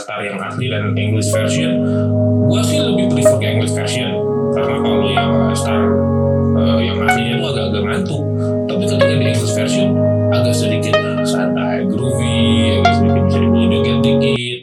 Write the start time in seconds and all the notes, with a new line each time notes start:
0.13 G#2 D#3 B3 G#4 D#5
1.33 C#5
3.25 D#5
3.97 F#2 C#3 A#3 C#5
5.17 F5
7.08 F#5
7.81 G#2 D#3 B3 D#5
9.01 C#5
10.93 D#5
11.65 F#2 C#3 A#3 G#4 C#5
12.85 F5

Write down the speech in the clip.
Star yang asli dan English version, gue sih lebih prefer English version karena kalau yang eh, Star yang aslinya itu agak-agak ngantuk. Tapi ketika di English version agak sedikit santai, groovy, agak sedikit bisa dibawa joget dikit,